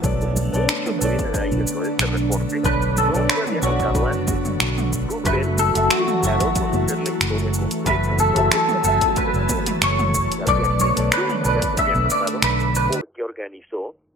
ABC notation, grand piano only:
X:1
M:4/4
L:1/16
Q:"Swing 16ths" 1/4=92
K:Bdor
V:1 name="Grand piano"
[B,Acd]3 [B,Acd]3 [B,Acd]8- [B,Acd]2 | [B,Acd]3 [B,Acd]3 [B,Acd]8- [B,Acd]2 | [F,FAe]3 [F,FAe]3 [F,FAe]8- [F,FAe]2 | [F,FAe]3 [F,FAe]3 [F,FAe]8- [F,FAe]2 |
[B,ABd]3 [B,Acd]3 [B,ABd]8- [B,ABd]2 |]